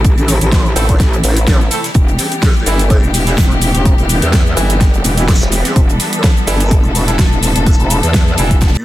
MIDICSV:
0, 0, Header, 1, 6, 480
1, 0, Start_track
1, 0, Tempo, 476190
1, 46, Time_signature, 4, 2, 24, 8
1, 8842, End_track
2, 0, Start_track
2, 0, Title_t, "Horn section"
2, 0, Program_c, 0, 61
2, 766, Note_on_c, 0, 60, 82
2, 767, Note_on_c, 0, 57, 88
2, 767, Note_on_c, 0, 64, 81
2, 767, Note_on_c, 0, 69, 96
2, 930, Note_off_c, 0, 57, 0
2, 930, Note_off_c, 0, 60, 0
2, 930, Note_off_c, 0, 64, 0
2, 930, Note_off_c, 0, 69, 0
2, 1726, Note_on_c, 0, 57, 78
2, 1726, Note_on_c, 0, 60, 74
2, 1726, Note_on_c, 0, 64, 75
2, 1726, Note_on_c, 0, 69, 89
2, 1832, Note_off_c, 0, 57, 0
2, 1832, Note_off_c, 0, 60, 0
2, 1832, Note_off_c, 0, 64, 0
2, 1832, Note_off_c, 0, 69, 0
2, 2685, Note_on_c, 0, 55, 80
2, 2686, Note_on_c, 0, 52, 87
2, 2686, Note_on_c, 0, 59, 82
2, 2686, Note_on_c, 0, 64, 102
2, 2849, Note_off_c, 0, 52, 0
2, 2849, Note_off_c, 0, 55, 0
2, 2849, Note_off_c, 0, 59, 0
2, 2849, Note_off_c, 0, 64, 0
2, 3296, Note_on_c, 0, 52, 78
2, 3296, Note_on_c, 0, 55, 71
2, 3297, Note_on_c, 0, 59, 70
2, 3297, Note_on_c, 0, 64, 84
2, 3385, Note_off_c, 0, 52, 0
2, 3385, Note_off_c, 0, 55, 0
2, 3385, Note_off_c, 0, 59, 0
2, 3385, Note_off_c, 0, 64, 0
2, 4606, Note_on_c, 0, 52, 89
2, 4606, Note_on_c, 0, 55, 85
2, 4606, Note_on_c, 0, 59, 82
2, 4606, Note_on_c, 0, 64, 100
2, 4769, Note_off_c, 0, 52, 0
2, 4769, Note_off_c, 0, 55, 0
2, 4769, Note_off_c, 0, 59, 0
2, 4769, Note_off_c, 0, 64, 0
2, 5216, Note_on_c, 0, 52, 74
2, 5216, Note_on_c, 0, 55, 70
2, 5216, Note_on_c, 0, 59, 74
2, 5216, Note_on_c, 0, 64, 85
2, 5305, Note_off_c, 0, 52, 0
2, 5305, Note_off_c, 0, 55, 0
2, 5305, Note_off_c, 0, 59, 0
2, 5305, Note_off_c, 0, 64, 0
2, 6527, Note_on_c, 0, 52, 88
2, 6527, Note_on_c, 0, 55, 82
2, 6527, Note_on_c, 0, 59, 81
2, 6527, Note_on_c, 0, 64, 102
2, 6690, Note_off_c, 0, 52, 0
2, 6690, Note_off_c, 0, 55, 0
2, 6690, Note_off_c, 0, 59, 0
2, 6690, Note_off_c, 0, 64, 0
2, 7137, Note_on_c, 0, 52, 79
2, 7137, Note_on_c, 0, 55, 75
2, 7137, Note_on_c, 0, 59, 74
2, 7137, Note_on_c, 0, 64, 86
2, 7225, Note_off_c, 0, 64, 0
2, 7226, Note_off_c, 0, 52, 0
2, 7226, Note_off_c, 0, 55, 0
2, 7226, Note_off_c, 0, 59, 0
2, 8447, Note_on_c, 0, 52, 95
2, 8447, Note_on_c, 0, 55, 82
2, 8447, Note_on_c, 0, 59, 83
2, 8447, Note_on_c, 0, 64, 103
2, 8610, Note_off_c, 0, 52, 0
2, 8610, Note_off_c, 0, 55, 0
2, 8610, Note_off_c, 0, 59, 0
2, 8610, Note_off_c, 0, 64, 0
2, 8842, End_track
3, 0, Start_track
3, 0, Title_t, "String section"
3, 0, Program_c, 1, 48
3, 0, Note_on_c, 1, 48, 85
3, 0, Note_on_c, 1, 52, 79
3, 0, Note_on_c, 1, 57, 77
3, 0, Note_on_c, 1, 64, 90
3, 1926, Note_off_c, 1, 48, 0
3, 1926, Note_off_c, 1, 52, 0
3, 1926, Note_off_c, 1, 57, 0
3, 1926, Note_off_c, 1, 64, 0
3, 1967, Note_on_c, 1, 52, 87
3, 1967, Note_on_c, 1, 55, 77
3, 1967, Note_on_c, 1, 59, 76
3, 1967, Note_on_c, 1, 67, 90
3, 5768, Note_off_c, 1, 67, 0
3, 5807, Note_on_c, 1, 69, 93
3, 8842, Note_off_c, 1, 52, 0
3, 8842, Note_off_c, 1, 55, 0
3, 8842, Note_off_c, 1, 59, 0
3, 8842, Note_off_c, 1, 69, 0
3, 8842, End_track
4, 0, Start_track
4, 0, Title_t, "Wobble bass"
4, 0, Program_c, 2, 39
4, 766, Note_on_c, 2, 33, 97
4, 988, Note_off_c, 2, 33, 0
4, 1246, Note_on_c, 2, 33, 90
4, 1708, Note_off_c, 2, 33, 0
4, 2685, Note_on_c, 2, 31, 101
4, 3035, Note_off_c, 2, 31, 0
4, 4606, Note_on_c, 2, 31, 97
4, 5069, Note_off_c, 2, 31, 0
4, 5457, Note_on_c, 2, 28, 98
4, 5676, Note_off_c, 2, 28, 0
4, 6526, Note_on_c, 2, 31, 98
4, 6876, Note_off_c, 2, 31, 0
4, 8842, End_track
5, 0, Start_track
5, 0, Title_t, "Wobble bass"
5, 0, Program_c, 3, 39
5, 0, Note_on_c, 3, 33, 95
5, 156, Note_off_c, 3, 33, 0
5, 177, Note_on_c, 3, 33, 99
5, 396, Note_off_c, 3, 33, 0
5, 417, Note_on_c, 3, 33, 90
5, 749, Note_off_c, 3, 33, 0
5, 1006, Note_on_c, 3, 33, 103
5, 1229, Note_off_c, 3, 33, 0
5, 1966, Note_on_c, 3, 28, 98
5, 2188, Note_off_c, 3, 28, 0
5, 3056, Note_on_c, 3, 28, 96
5, 3388, Note_off_c, 3, 28, 0
5, 3406, Note_on_c, 3, 28, 101
5, 3756, Note_off_c, 3, 28, 0
5, 3777, Note_on_c, 3, 28, 100
5, 3996, Note_off_c, 3, 28, 0
5, 4017, Note_on_c, 3, 28, 96
5, 4236, Note_off_c, 3, 28, 0
5, 4257, Note_on_c, 3, 40, 94
5, 4589, Note_off_c, 3, 40, 0
5, 5086, Note_on_c, 3, 28, 99
5, 5436, Note_off_c, 3, 28, 0
5, 5806, Note_on_c, 3, 28, 98
5, 6029, Note_off_c, 3, 28, 0
5, 6897, Note_on_c, 3, 28, 100
5, 7229, Note_off_c, 3, 28, 0
5, 7246, Note_on_c, 3, 28, 105
5, 7596, Note_off_c, 3, 28, 0
5, 7617, Note_on_c, 3, 28, 100
5, 7836, Note_off_c, 3, 28, 0
5, 7857, Note_on_c, 3, 28, 95
5, 8076, Note_off_c, 3, 28, 0
5, 8097, Note_on_c, 3, 40, 99
5, 8429, Note_off_c, 3, 40, 0
5, 8446, Note_on_c, 3, 29, 107
5, 8842, Note_off_c, 3, 29, 0
5, 8842, End_track
6, 0, Start_track
6, 0, Title_t, "Drums"
6, 45, Note_on_c, 9, 42, 93
6, 46, Note_on_c, 9, 36, 122
6, 47, Note_off_c, 9, 42, 0
6, 47, Note_on_c, 9, 42, 51
6, 51, Note_on_c, 9, 82, 42
6, 147, Note_off_c, 9, 36, 0
6, 147, Note_off_c, 9, 42, 0
6, 152, Note_off_c, 9, 82, 0
6, 177, Note_on_c, 9, 42, 43
6, 182, Note_on_c, 9, 82, 23
6, 278, Note_off_c, 9, 42, 0
6, 282, Note_on_c, 9, 42, 76
6, 283, Note_off_c, 9, 82, 0
6, 286, Note_on_c, 9, 46, 114
6, 291, Note_on_c, 9, 82, 83
6, 383, Note_off_c, 9, 42, 0
6, 387, Note_off_c, 9, 46, 0
6, 392, Note_off_c, 9, 82, 0
6, 417, Note_on_c, 9, 42, 63
6, 422, Note_on_c, 9, 82, 33
6, 518, Note_off_c, 9, 42, 0
6, 523, Note_off_c, 9, 82, 0
6, 526, Note_on_c, 9, 36, 127
6, 526, Note_on_c, 9, 42, 50
6, 527, Note_on_c, 9, 38, 112
6, 530, Note_off_c, 9, 38, 0
6, 530, Note_on_c, 9, 38, 124
6, 531, Note_on_c, 9, 82, 45
6, 532, Note_off_c, 9, 42, 0
6, 532, Note_on_c, 9, 42, 79
6, 627, Note_off_c, 9, 36, 0
6, 631, Note_off_c, 9, 38, 0
6, 632, Note_off_c, 9, 42, 0
6, 632, Note_off_c, 9, 82, 0
6, 662, Note_on_c, 9, 82, 21
6, 763, Note_off_c, 9, 82, 0
6, 766, Note_on_c, 9, 46, 96
6, 771, Note_on_c, 9, 42, 76
6, 771, Note_on_c, 9, 82, 81
6, 867, Note_off_c, 9, 46, 0
6, 872, Note_off_c, 9, 42, 0
6, 872, Note_off_c, 9, 82, 0
6, 897, Note_on_c, 9, 36, 65
6, 897, Note_on_c, 9, 42, 68
6, 901, Note_on_c, 9, 82, 33
6, 997, Note_off_c, 9, 42, 0
6, 998, Note_off_c, 9, 36, 0
6, 1002, Note_off_c, 9, 82, 0
6, 1006, Note_on_c, 9, 36, 123
6, 1006, Note_on_c, 9, 42, 54
6, 1010, Note_on_c, 9, 38, 65
6, 1011, Note_off_c, 9, 42, 0
6, 1011, Note_on_c, 9, 42, 84
6, 1011, Note_on_c, 9, 82, 43
6, 1107, Note_off_c, 9, 36, 0
6, 1110, Note_off_c, 9, 38, 0
6, 1112, Note_off_c, 9, 42, 0
6, 1112, Note_off_c, 9, 82, 0
6, 1141, Note_on_c, 9, 42, 49
6, 1141, Note_on_c, 9, 82, 21
6, 1242, Note_off_c, 9, 42, 0
6, 1242, Note_off_c, 9, 82, 0
6, 1245, Note_on_c, 9, 46, 111
6, 1246, Note_on_c, 9, 42, 68
6, 1250, Note_on_c, 9, 82, 76
6, 1346, Note_off_c, 9, 46, 0
6, 1347, Note_off_c, 9, 42, 0
6, 1351, Note_off_c, 9, 82, 0
6, 1377, Note_on_c, 9, 42, 67
6, 1381, Note_on_c, 9, 82, 34
6, 1477, Note_off_c, 9, 42, 0
6, 1480, Note_on_c, 9, 38, 109
6, 1482, Note_off_c, 9, 82, 0
6, 1486, Note_on_c, 9, 36, 126
6, 1486, Note_on_c, 9, 42, 55
6, 1489, Note_off_c, 9, 38, 0
6, 1489, Note_on_c, 9, 38, 127
6, 1490, Note_on_c, 9, 82, 47
6, 1494, Note_off_c, 9, 42, 0
6, 1494, Note_on_c, 9, 42, 88
6, 1587, Note_off_c, 9, 36, 0
6, 1590, Note_off_c, 9, 38, 0
6, 1591, Note_off_c, 9, 82, 0
6, 1595, Note_off_c, 9, 42, 0
6, 1621, Note_on_c, 9, 82, 23
6, 1722, Note_off_c, 9, 82, 0
6, 1722, Note_on_c, 9, 42, 65
6, 1726, Note_on_c, 9, 46, 95
6, 1730, Note_on_c, 9, 82, 77
6, 1822, Note_off_c, 9, 42, 0
6, 1827, Note_off_c, 9, 46, 0
6, 1831, Note_off_c, 9, 82, 0
6, 1857, Note_on_c, 9, 42, 64
6, 1861, Note_on_c, 9, 82, 31
6, 1863, Note_on_c, 9, 38, 59
6, 1957, Note_off_c, 9, 42, 0
6, 1960, Note_on_c, 9, 42, 89
6, 1962, Note_off_c, 9, 82, 0
6, 1964, Note_off_c, 9, 38, 0
6, 1966, Note_off_c, 9, 42, 0
6, 1966, Note_on_c, 9, 36, 123
6, 1966, Note_on_c, 9, 42, 50
6, 1971, Note_on_c, 9, 82, 45
6, 2067, Note_off_c, 9, 36, 0
6, 2067, Note_off_c, 9, 42, 0
6, 2071, Note_off_c, 9, 82, 0
6, 2099, Note_on_c, 9, 42, 47
6, 2101, Note_on_c, 9, 82, 24
6, 2200, Note_off_c, 9, 42, 0
6, 2202, Note_off_c, 9, 82, 0
6, 2202, Note_on_c, 9, 42, 64
6, 2206, Note_on_c, 9, 46, 108
6, 2210, Note_on_c, 9, 82, 82
6, 2302, Note_off_c, 9, 42, 0
6, 2306, Note_off_c, 9, 46, 0
6, 2311, Note_off_c, 9, 82, 0
6, 2336, Note_on_c, 9, 42, 60
6, 2341, Note_on_c, 9, 82, 33
6, 2437, Note_off_c, 9, 42, 0
6, 2442, Note_off_c, 9, 82, 0
6, 2442, Note_on_c, 9, 38, 111
6, 2442, Note_on_c, 9, 42, 80
6, 2445, Note_off_c, 9, 42, 0
6, 2445, Note_on_c, 9, 42, 49
6, 2446, Note_on_c, 9, 36, 125
6, 2449, Note_off_c, 9, 38, 0
6, 2449, Note_on_c, 9, 38, 118
6, 2450, Note_on_c, 9, 82, 47
6, 2546, Note_off_c, 9, 42, 0
6, 2547, Note_off_c, 9, 36, 0
6, 2550, Note_off_c, 9, 38, 0
6, 2551, Note_off_c, 9, 82, 0
6, 2581, Note_on_c, 9, 82, 22
6, 2682, Note_off_c, 9, 82, 0
6, 2684, Note_on_c, 9, 42, 71
6, 2685, Note_on_c, 9, 46, 97
6, 2690, Note_on_c, 9, 82, 83
6, 2785, Note_off_c, 9, 42, 0
6, 2786, Note_off_c, 9, 46, 0
6, 2791, Note_off_c, 9, 82, 0
6, 2816, Note_on_c, 9, 42, 67
6, 2821, Note_on_c, 9, 82, 34
6, 2917, Note_off_c, 9, 42, 0
6, 2922, Note_off_c, 9, 82, 0
6, 2925, Note_on_c, 9, 42, 54
6, 2926, Note_on_c, 9, 36, 122
6, 2928, Note_off_c, 9, 42, 0
6, 2928, Note_on_c, 9, 42, 82
6, 2930, Note_on_c, 9, 82, 50
6, 3026, Note_off_c, 9, 36, 0
6, 3028, Note_off_c, 9, 42, 0
6, 3031, Note_off_c, 9, 82, 0
6, 3060, Note_on_c, 9, 82, 24
6, 3161, Note_off_c, 9, 82, 0
6, 3165, Note_on_c, 9, 46, 105
6, 3170, Note_on_c, 9, 82, 82
6, 3173, Note_on_c, 9, 42, 68
6, 3266, Note_off_c, 9, 46, 0
6, 3271, Note_off_c, 9, 82, 0
6, 3274, Note_off_c, 9, 42, 0
6, 3296, Note_on_c, 9, 42, 67
6, 3300, Note_on_c, 9, 82, 36
6, 3305, Note_on_c, 9, 38, 50
6, 3396, Note_off_c, 9, 42, 0
6, 3401, Note_off_c, 9, 82, 0
6, 3405, Note_on_c, 9, 42, 56
6, 3406, Note_off_c, 9, 38, 0
6, 3406, Note_on_c, 9, 36, 120
6, 3408, Note_on_c, 9, 38, 123
6, 3409, Note_off_c, 9, 38, 0
6, 3409, Note_off_c, 9, 42, 0
6, 3409, Note_on_c, 9, 38, 113
6, 3409, Note_on_c, 9, 42, 96
6, 3410, Note_on_c, 9, 82, 49
6, 3507, Note_off_c, 9, 36, 0
6, 3510, Note_off_c, 9, 38, 0
6, 3510, Note_off_c, 9, 42, 0
6, 3510, Note_off_c, 9, 82, 0
6, 3541, Note_on_c, 9, 82, 23
6, 3642, Note_off_c, 9, 82, 0
6, 3642, Note_on_c, 9, 42, 65
6, 3645, Note_on_c, 9, 46, 97
6, 3650, Note_on_c, 9, 82, 80
6, 3742, Note_off_c, 9, 42, 0
6, 3746, Note_off_c, 9, 46, 0
6, 3751, Note_off_c, 9, 82, 0
6, 3776, Note_on_c, 9, 42, 65
6, 3781, Note_on_c, 9, 82, 34
6, 3877, Note_off_c, 9, 42, 0
6, 3881, Note_off_c, 9, 82, 0
6, 3885, Note_on_c, 9, 42, 48
6, 3886, Note_on_c, 9, 36, 115
6, 3887, Note_off_c, 9, 42, 0
6, 3887, Note_on_c, 9, 42, 98
6, 3890, Note_on_c, 9, 82, 46
6, 3987, Note_off_c, 9, 36, 0
6, 3988, Note_off_c, 9, 42, 0
6, 3991, Note_off_c, 9, 82, 0
6, 4013, Note_on_c, 9, 42, 42
6, 4021, Note_on_c, 9, 82, 23
6, 4114, Note_off_c, 9, 42, 0
6, 4122, Note_off_c, 9, 82, 0
6, 4125, Note_on_c, 9, 42, 71
6, 4125, Note_on_c, 9, 46, 104
6, 4130, Note_on_c, 9, 82, 87
6, 4226, Note_off_c, 9, 42, 0
6, 4226, Note_off_c, 9, 46, 0
6, 4231, Note_off_c, 9, 82, 0
6, 4256, Note_on_c, 9, 42, 65
6, 4261, Note_on_c, 9, 82, 34
6, 4357, Note_off_c, 9, 42, 0
6, 4358, Note_on_c, 9, 38, 105
6, 4360, Note_on_c, 9, 42, 84
6, 4362, Note_off_c, 9, 82, 0
6, 4365, Note_off_c, 9, 42, 0
6, 4365, Note_on_c, 9, 42, 51
6, 4366, Note_on_c, 9, 36, 119
6, 4369, Note_off_c, 9, 38, 0
6, 4369, Note_on_c, 9, 38, 115
6, 4370, Note_on_c, 9, 82, 48
6, 4466, Note_off_c, 9, 42, 0
6, 4467, Note_off_c, 9, 36, 0
6, 4469, Note_off_c, 9, 38, 0
6, 4471, Note_off_c, 9, 82, 0
6, 4501, Note_on_c, 9, 82, 24
6, 4602, Note_off_c, 9, 82, 0
6, 4606, Note_on_c, 9, 42, 69
6, 4606, Note_on_c, 9, 46, 91
6, 4610, Note_on_c, 9, 82, 87
6, 4706, Note_off_c, 9, 46, 0
6, 4707, Note_off_c, 9, 42, 0
6, 4711, Note_off_c, 9, 82, 0
6, 4736, Note_on_c, 9, 42, 73
6, 4741, Note_on_c, 9, 82, 37
6, 4837, Note_off_c, 9, 42, 0
6, 4842, Note_off_c, 9, 82, 0
6, 4846, Note_on_c, 9, 36, 119
6, 4846, Note_on_c, 9, 42, 56
6, 4849, Note_off_c, 9, 42, 0
6, 4849, Note_on_c, 9, 38, 62
6, 4849, Note_on_c, 9, 42, 87
6, 4850, Note_on_c, 9, 82, 48
6, 4947, Note_off_c, 9, 36, 0
6, 4950, Note_off_c, 9, 38, 0
6, 4950, Note_off_c, 9, 42, 0
6, 4951, Note_off_c, 9, 82, 0
6, 4977, Note_on_c, 9, 42, 48
6, 4981, Note_on_c, 9, 82, 25
6, 5078, Note_off_c, 9, 42, 0
6, 5082, Note_off_c, 9, 82, 0
6, 5082, Note_on_c, 9, 42, 66
6, 5086, Note_on_c, 9, 46, 110
6, 5091, Note_on_c, 9, 82, 78
6, 5183, Note_off_c, 9, 42, 0
6, 5187, Note_off_c, 9, 46, 0
6, 5192, Note_off_c, 9, 82, 0
6, 5217, Note_on_c, 9, 42, 68
6, 5221, Note_on_c, 9, 82, 37
6, 5317, Note_off_c, 9, 42, 0
6, 5322, Note_off_c, 9, 82, 0
6, 5326, Note_on_c, 9, 36, 122
6, 5326, Note_on_c, 9, 38, 112
6, 5326, Note_on_c, 9, 42, 54
6, 5329, Note_off_c, 9, 38, 0
6, 5329, Note_off_c, 9, 42, 0
6, 5329, Note_on_c, 9, 38, 118
6, 5329, Note_on_c, 9, 42, 81
6, 5330, Note_on_c, 9, 82, 49
6, 5427, Note_off_c, 9, 36, 0
6, 5430, Note_off_c, 9, 38, 0
6, 5430, Note_off_c, 9, 42, 0
6, 5431, Note_off_c, 9, 82, 0
6, 5461, Note_on_c, 9, 82, 25
6, 5560, Note_on_c, 9, 42, 69
6, 5562, Note_off_c, 9, 82, 0
6, 5565, Note_on_c, 9, 46, 86
6, 5570, Note_on_c, 9, 82, 81
6, 5660, Note_off_c, 9, 42, 0
6, 5666, Note_off_c, 9, 46, 0
6, 5671, Note_off_c, 9, 82, 0
6, 5696, Note_on_c, 9, 42, 68
6, 5697, Note_on_c, 9, 38, 62
6, 5701, Note_on_c, 9, 82, 36
6, 5797, Note_off_c, 9, 42, 0
6, 5798, Note_off_c, 9, 38, 0
6, 5802, Note_off_c, 9, 82, 0
6, 5806, Note_on_c, 9, 36, 114
6, 5806, Note_on_c, 9, 42, 54
6, 5811, Note_on_c, 9, 82, 46
6, 5907, Note_off_c, 9, 36, 0
6, 5907, Note_off_c, 9, 42, 0
6, 5911, Note_off_c, 9, 82, 0
6, 5941, Note_on_c, 9, 82, 24
6, 5943, Note_on_c, 9, 42, 45
6, 6042, Note_off_c, 9, 82, 0
6, 6044, Note_off_c, 9, 42, 0
6, 6046, Note_on_c, 9, 46, 103
6, 6047, Note_on_c, 9, 42, 68
6, 6051, Note_on_c, 9, 82, 83
6, 6147, Note_off_c, 9, 46, 0
6, 6148, Note_off_c, 9, 42, 0
6, 6152, Note_off_c, 9, 82, 0
6, 6177, Note_on_c, 9, 42, 67
6, 6182, Note_on_c, 9, 82, 35
6, 6277, Note_on_c, 9, 38, 124
6, 6278, Note_off_c, 9, 42, 0
6, 6280, Note_on_c, 9, 42, 89
6, 6282, Note_off_c, 9, 82, 0
6, 6286, Note_off_c, 9, 42, 0
6, 6286, Note_on_c, 9, 36, 120
6, 6286, Note_on_c, 9, 42, 57
6, 6289, Note_off_c, 9, 38, 0
6, 6289, Note_on_c, 9, 38, 114
6, 6291, Note_on_c, 9, 82, 50
6, 6387, Note_off_c, 9, 36, 0
6, 6387, Note_off_c, 9, 42, 0
6, 6390, Note_off_c, 9, 38, 0
6, 6392, Note_off_c, 9, 82, 0
6, 6421, Note_on_c, 9, 82, 23
6, 6522, Note_off_c, 9, 82, 0
6, 6526, Note_on_c, 9, 46, 94
6, 6531, Note_on_c, 9, 42, 66
6, 6531, Note_on_c, 9, 82, 88
6, 6627, Note_off_c, 9, 46, 0
6, 6631, Note_off_c, 9, 82, 0
6, 6632, Note_off_c, 9, 42, 0
6, 6657, Note_on_c, 9, 42, 72
6, 6662, Note_on_c, 9, 82, 36
6, 6758, Note_off_c, 9, 42, 0
6, 6762, Note_off_c, 9, 82, 0
6, 6765, Note_on_c, 9, 42, 83
6, 6766, Note_off_c, 9, 42, 0
6, 6766, Note_on_c, 9, 36, 116
6, 6766, Note_on_c, 9, 42, 56
6, 6771, Note_on_c, 9, 82, 51
6, 6867, Note_off_c, 9, 36, 0
6, 6867, Note_off_c, 9, 42, 0
6, 6872, Note_off_c, 9, 82, 0
6, 6901, Note_on_c, 9, 82, 24
6, 7002, Note_off_c, 9, 82, 0
6, 7006, Note_on_c, 9, 46, 105
6, 7010, Note_on_c, 9, 82, 84
6, 7013, Note_on_c, 9, 42, 65
6, 7107, Note_off_c, 9, 46, 0
6, 7111, Note_off_c, 9, 82, 0
6, 7114, Note_off_c, 9, 42, 0
6, 7126, Note_on_c, 9, 38, 51
6, 7137, Note_on_c, 9, 42, 74
6, 7142, Note_on_c, 9, 82, 37
6, 7227, Note_off_c, 9, 38, 0
6, 7238, Note_off_c, 9, 42, 0
6, 7241, Note_on_c, 9, 42, 94
6, 7242, Note_off_c, 9, 82, 0
6, 7245, Note_on_c, 9, 38, 123
6, 7246, Note_off_c, 9, 42, 0
6, 7246, Note_on_c, 9, 36, 119
6, 7246, Note_on_c, 9, 42, 60
6, 7249, Note_off_c, 9, 38, 0
6, 7249, Note_on_c, 9, 38, 125
6, 7251, Note_on_c, 9, 82, 54
6, 7347, Note_off_c, 9, 36, 0
6, 7347, Note_off_c, 9, 42, 0
6, 7350, Note_off_c, 9, 38, 0
6, 7352, Note_off_c, 9, 82, 0
6, 7382, Note_on_c, 9, 82, 25
6, 7482, Note_off_c, 9, 82, 0
6, 7486, Note_on_c, 9, 46, 93
6, 7490, Note_on_c, 9, 42, 73
6, 7491, Note_on_c, 9, 82, 89
6, 7587, Note_off_c, 9, 46, 0
6, 7590, Note_off_c, 9, 42, 0
6, 7592, Note_off_c, 9, 82, 0
6, 7617, Note_on_c, 9, 42, 73
6, 7622, Note_on_c, 9, 82, 35
6, 7718, Note_off_c, 9, 42, 0
6, 7722, Note_off_c, 9, 82, 0
6, 7726, Note_on_c, 9, 36, 114
6, 7726, Note_on_c, 9, 42, 52
6, 7727, Note_off_c, 9, 42, 0
6, 7727, Note_on_c, 9, 42, 95
6, 7731, Note_on_c, 9, 82, 47
6, 7827, Note_off_c, 9, 36, 0
6, 7828, Note_off_c, 9, 42, 0
6, 7831, Note_off_c, 9, 82, 0
6, 7859, Note_on_c, 9, 42, 43
6, 7861, Note_on_c, 9, 82, 25
6, 7960, Note_off_c, 9, 42, 0
6, 7962, Note_off_c, 9, 82, 0
6, 7965, Note_on_c, 9, 42, 67
6, 7966, Note_on_c, 9, 46, 100
6, 7971, Note_on_c, 9, 82, 89
6, 8066, Note_off_c, 9, 42, 0
6, 8067, Note_off_c, 9, 46, 0
6, 8071, Note_off_c, 9, 82, 0
6, 8097, Note_on_c, 9, 42, 67
6, 8102, Note_on_c, 9, 82, 34
6, 8198, Note_off_c, 9, 42, 0
6, 8202, Note_off_c, 9, 82, 0
6, 8203, Note_on_c, 9, 42, 83
6, 8206, Note_off_c, 9, 42, 0
6, 8206, Note_on_c, 9, 36, 116
6, 8206, Note_on_c, 9, 42, 56
6, 8209, Note_on_c, 9, 38, 123
6, 8211, Note_on_c, 9, 82, 49
6, 8307, Note_off_c, 9, 36, 0
6, 8307, Note_off_c, 9, 42, 0
6, 8310, Note_off_c, 9, 38, 0
6, 8312, Note_off_c, 9, 82, 0
6, 8342, Note_on_c, 9, 82, 25
6, 8442, Note_on_c, 9, 42, 72
6, 8443, Note_off_c, 9, 82, 0
6, 8446, Note_on_c, 9, 46, 94
6, 8451, Note_on_c, 9, 82, 84
6, 8543, Note_off_c, 9, 42, 0
6, 8547, Note_off_c, 9, 46, 0
6, 8551, Note_off_c, 9, 82, 0
6, 8577, Note_on_c, 9, 36, 60
6, 8577, Note_on_c, 9, 42, 76
6, 8582, Note_on_c, 9, 82, 38
6, 8676, Note_off_c, 9, 42, 0
6, 8676, Note_on_c, 9, 42, 66
6, 8678, Note_off_c, 9, 36, 0
6, 8682, Note_off_c, 9, 82, 0
6, 8686, Note_off_c, 9, 42, 0
6, 8686, Note_on_c, 9, 36, 116
6, 8686, Note_on_c, 9, 38, 90
6, 8686, Note_on_c, 9, 42, 62
6, 8689, Note_off_c, 9, 38, 0
6, 8689, Note_on_c, 9, 38, 64
6, 8690, Note_on_c, 9, 82, 50
6, 8750, Note_off_c, 9, 42, 0
6, 8750, Note_on_c, 9, 42, 67
6, 8757, Note_off_c, 9, 38, 0
6, 8757, Note_on_c, 9, 38, 94
6, 8787, Note_off_c, 9, 36, 0
6, 8791, Note_off_c, 9, 82, 0
6, 8842, Note_off_c, 9, 38, 0
6, 8842, Note_off_c, 9, 42, 0
6, 8842, End_track
0, 0, End_of_file